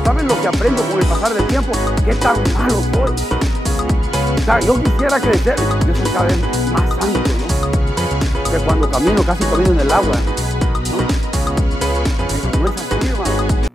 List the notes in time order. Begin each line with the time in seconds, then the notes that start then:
Already playing: C#3 B3 C#4 F4 G#4 B4 C#5 F5 C#6
0.03 C#2 B4, kick, closed hi-hat, shaker
0.19 closed hi-hat, shaker
0.29 D#3 C#4 F4 G#4 B4, open hi-hat, shaker
0.43 closed hi-hat, shaker
0.53 E5 G5, kick, snare, closed hi-hat, shaker
0.67 D#3 E4 G4 B4 C#5, closed hi-hat, shaker
0.77 open hi-hat, shaker
0.91 closed hi-hat, shaker
1.01 G#3 B3 D#4 F#4 G#4 B4 F#5, kick, closed hi-hat, crash, shaker
1.15 closed hi-hat, high woodblock, shaker
1.25 G#4, open hi-hat, shaker
1.39 G#1 G#3 D#4 F#4 G#4 B4, closed hi-hat, shaker
1.49 kick, snare, closed hi-hat, shaker
1.63 closed hi-hat, shaker
1.73 G#1 G#3 D#4 F#4 G#4 C#5, open hi-hat, shaker
1.81 F#5
1.87 closed hi-hat, high woodblock, shaker
1.97 kick, closed hi-hat, shaker
2.11 snare, shaker
2.21 G#3 D#4 F#4 G#4 B4, open hi-hat, shaker
2.35 G#1, closed hi-hat, shaker
2.45 kick, snare, closed hi-hat, shaker
2.59 G#3 D#4 F#4 G#4 B4, shaker
2.69 B1, open hi-hat, shaker
2.83 closed hi-hat, shaker
2.93 B2 D#4 F#4 A#4 B4 D#5, kick, closed hi-hat, shaker
3.07 closed hi-hat, high woodblock, shaker
3.17 open hi-hat, shaker
3.31 B1 B2 D#4 F#4 A#4 B4, closed hi-hat, shaker
3.41 kick, snare, closed hi-hat, shaker
3.55 closed hi-hat, shaker
3.65 C#2 C#3 C#4 F4 G#4 B4 C#5 F5 C#6, kick, open hi-hat, shaker
3.79 closed hi-hat, high woodblock, shaker
3.89 kick, closed hi-hat, shaker
4.03 shaker
4.13 C#2 C#3 C#4 F4 G#4 B4, open hi-hat, shaker
4.20 B4
4.27 closed hi-hat, shaker
4.37 kick, snare, closed hi-hat, shaker
4.51 F2 C#3 C#4 F4 G#4 B4, shaker
4.61 G#1, open hi-hat, shaker
4.75 B1, closed hi-hat, shaker
4.85 G#3 B3 D#4 F#4 G#4 B4 F#5, kick, closed hi-hat, shaker
4.99 closed hi-hat, high woodblock, shaker
5.06 G#4, open hi-hat, shaker
5.23 G#1 G#3 D#4 F#4 G#4 B4, closed hi-hat, shaker
5.33 kick, snare, closed hi-hat, shaker
5.47 closed hi-hat, shaker
5.57 G#1 G#3 D#4 F#4 G#4 C#5 F#5, open hi-hat, shaker
5.71 closed hi-hat, high woodblock, shaker
5.81 kick, closed hi-hat, shaker
5.95 snare, shaker
6.05 G#3 D#4 F#4 G#4 B4, open hi-hat, shaker
6.19 G#1, closed hi-hat, shaker
6.29 kick, snare, closed hi-hat, shaker
6.43 G#3 D#4 F#4 G#4 B4, shaker
6.53 B1, open hi-hat, shaker
6.67 closed hi-hat, shaker
6.77 B2 D#4 F#4 A#4 B4 D#5, kick, closed hi-hat, shaker
6.91 closed hi-hat, high woodblock, shaker
7.01 open hi-hat, shaker
7.15 B1 B2 D#4 F#4 A#4 B4, closed hi-hat, shaker
7.25 kick, snare, closed hi-hat, shaker
7.39 snare, closed hi-hat, shaker
7.49 C#2 C#3 C#4 F4 G#4 B4 C#5 F5 C#6, kick, open hi-hat, shaker
7.63 closed hi-hat, high woodblock, shaker
7.73 kick, closed hi-hat, shaker
7.87 shaker
7.91 B4
7.97 F2 C#3 C#4 F4 G#4 B4, open hi-hat, shaker
8.11 C#2, closed hi-hat, shaker
8.21 kick, snare, closed hi-hat, shaker
8.35 C#3 C#4 F4 G#4 B4, shaker
8.45 G#1, open hi-hat, high woodblock, shaker
8.59 closed hi-hat, shaker
8.69 G#3 B3 D#4 F#4 G#4 B4 F#5, kick, closed hi-hat, shaker
8.83 closed hi-hat, high woodblock, shaker
8.93 open hi-hat, shaker
9.07 G#1 G#3 D#4 F#4 G#4 B4, closed hi-hat, shaker
9.15 G#4, kick, snare, closed hi-hat, shaker
9.31 closed hi-hat, shaker
9.40 G#1 G#3 D#4 F#4 G#4 C#5 F#5, open hi-hat, shaker
9.55 closed hi-hat, high woodblock, shaker
9.65 kick, closed hi-hat, shaker
9.79 snare, shaker
9.89 G#3 D#4 F#4 G#4 B4, open hi-hat, shaker
10.03 G#1, closed hi-hat, shaker
10.13 kick, snare, closed hi-hat, shaker
10.27 G#3 D#4 F#4 G#4 B4, shaker
10.37 B1, open hi-hat, shaker
10.51 closed hi-hat, shaker
10.61 B2 D#4 F#4 A#4 B4 D#5, kick, closed hi-hat, shaker
10.75 closed hi-hat, high woodblock, shaker
10.85 open hi-hat, shaker
10.99 B1 B2 D#4 F#4 A#4 B4, closed hi-hat, shaker
11.09 kick, snare, closed hi-hat, shaker
11.23 closed hi-hat, shaker
11.33 C#2 C#3 C#4 F4 G#4 B4 C#5 F5 C#6, kick, open hi-hat, shaker
11.47 closed hi-hat, high woodblock, shaker
11.57 kick, closed hi-hat, shaker
11.71 shaker
11.81 C#2 C#3 C#4 F4 G#4 B4, open hi-hat, shaker
11.88 B4
11.95 closed hi-hat, shaker
12.05 kick, snare, closed hi-hat, shaker
12.19 F2 C#3 C#4 F4 G#4 B4, shaker
12.29 G#1, open hi-hat, shaker
12.43 B1, closed hi-hat, shaker
12.53 G#3 B3 D#4 F#4 G#4 B4 F#5, kick, closed hi-hat, shaker
12.67 closed hi-hat, high woodblock, shaker
12.77 open hi-hat, shaker
12.88 G#1 G#3 D#4 F#4 G#4 B4, closed hi-hat, shaker
13.01 kick, snare, closed hi-hat, shaker
13.15 closed hi-hat, shaker
13.25 G#1 G#3 D#4 F#4 G#4 C#5, open hi-hat, shaker
13.39 F#5, closed hi-hat, high woodblock, shaker
13.49 kick, closed hi-hat, shaker
13.63 snare, shaker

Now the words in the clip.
¿Saben lo que aprendo con el pasar del tiempo? ¿Qué tan malo soy? O sea, yo quisiera crecer, yo soy cada vez más santo, ¿no? Que cuando camino, casi camino en el agua, ¿no? Pero no es así, hermano.